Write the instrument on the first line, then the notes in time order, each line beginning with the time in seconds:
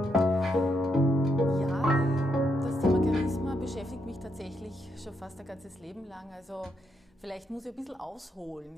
felt piano
Already playing: E2 B2 G#3 G#4 B4 D#5 G#5
0.15 F#2 E5
0.54 C#4 A#4
0.94 C#3 E4
1.38 C#4 A#4
1.84 C#3 E4 C#6 E6
1.90 A#6
2.34 C#4 C#5
2.83 B1 F#2 F#3 A#3 D#4 F#4